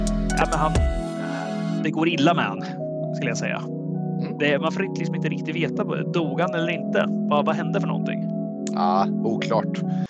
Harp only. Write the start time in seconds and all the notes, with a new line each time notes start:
Already playing: C#5 E5 F#5
0.30 F#5
0.76 E5
2.12 C#5
2.57 F#5
2.79 D#5
3.02 E5
3.94 F#5
4.38 B5
4.61 A#5
4.84 G#5
5.75 C#5
6.21 F#5
6.44 D#5
6.66 E5
7.57 F#5
8.03 E5
9.39 C#5
9.84 F#5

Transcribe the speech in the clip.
ja men han, eh, det går illa med han skulle jag säga. Mm. Det, man får inte, liksom inte riktigt veta, dog han eller inte? Vad, vad hände för någonting? Ja, oklart.